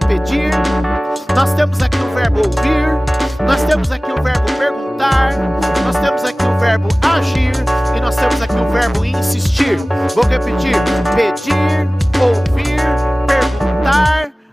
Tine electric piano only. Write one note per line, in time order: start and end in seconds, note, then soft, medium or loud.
0.01 0.48 D4 medium
0.01 0.48 F#4 medium
0.01 0.48 A4 medium
0.01 0.48 C#5 medium
0.52 0.79 D4 loud
0.52 0.78 F#4 medium
0.52 0.78 A4 medium
0.52 0.79 C#5 loud
0.84 1.14 D4 medium
0.84 1.14 F#4 medium
0.84 1.14 A4 medium
0.84 1.14 D5 loud
1.29 1.60 D4 medium
1.29 1.60 F#4 medium
1.29 1.60 A4 medium
1.29 1.60 C#5 loud
1.93 2.54 D4 medium
1.93 2.54 F#4 medium
1.93 2.54 A4 medium
1.93 2.54 C#5 medium
2.57 3.03 D4 medium
2.57 3.03 F#4 medium
2.57 3.03 A4 medium
2.57 3.03 C#5 loud
3.08 3.24 D4 loud
3.08 3.24 F#4 medium
3.08 3.24 A4 medium
3.08 3.24 C#5 loud
3.39 3.69 D4 medium
3.39 3.69 F#4 medium
3.39 3.69 A4 medium
3.39 3.69 D5 medium
4.03 4.20 D4 medium
4.03 4.20 F#4 medium
4.03 4.20 A4 medium
4.03 4.20 C#5 medium
4.35 5.09 D4 medium
4.35 5.09 F#4 medium
4.35 5.09 A4 medium
4.35 5.09 C#5 loud
5.12 5.58 D4 medium
5.12 5.58 F#4 medium
5.12 5.58 A4 medium
5.12 5.58 C#5 medium
5.62 5.89 D4 medium
5.62 5.89 F#4 medium
5.62 5.89 A4 medium
5.62 5.89 C#5 loud
5.94 6.24 D4 medium
5.94 6.24 F#4 medium
5.94 6.24 A4 medium
5.94 6.24 D5 loud
6.39 6.70 D4 medium
6.39 6.70 F#4 medium
6.39 6.70 A4 medium
6.39 6.70 C#5 medium
7.03 7.64 D4 medium
7.03 7.64 F#4 medium
7.03 7.64 A4 medium
7.03 7.64 C#5 medium
7.67 8.13 D4 medium
7.67 8.13 F#4 medium
7.67 8.13 A4 medium
7.67 8.14 C#5 loud
8.18 8.34 D4 loud
8.18 8.34 F#4 medium
8.18 8.34 A4 medium
8.18 8.34 C#5 loud
8.49 8.79 D4 medium
8.49 8.79 F#4 medium
8.49 8.79 A4 medium
8.49 8.79 D5 medium
9.14 9.30 D4 medium
9.14 9.30 F#4 medium
9.14 9.30 A4 medium
9.14 9.30 C#5 medium
9.90 10.12 D4 medium
9.90 10.12 F#4 medium
9.90 10.12 A4 medium
9.90 10.12 C#5 medium
10.23 10.69 D4 medium
10.23 10.69 F#4 medium
10.23 10.69 A4 medium
10.23 10.69 C#5 medium
10.73 11.00 D4 loud
10.73 11.00 F#4 medium
10.73 11.00 A4 medium
10.73 11.00 C#5 loud
11.05 11.35 D4 medium
11.05 11.35 F#4 medium
11.05 11.35 A4 medium
11.05 11.35 D5 loud
11.50 11.81 D4 medium
11.50 11.81 F#4 medium
11.50 11.81 A4 medium
11.50 11.81 C#5 loud
12.14 12.75 D4 medium
12.14 12.75 F#4 medium
12.14 12.75 A4 medium
12.14 12.75 C#5 medium
12.78 13.24 D4 medium
12.78 13.24 F#4 medium
12.78 13.24 A4 medium
12.78 13.24 C#5 loud
13.28 13.45 D4 loud
13.28 13.45 F#4 medium
13.28 13.45 A4 medium
13.28 13.45 C#5 loud
13.60 13.90 D4 medium
13.60 13.90 F#4 medium
13.60 13.90 A4 medium
13.60 13.90 D5 medium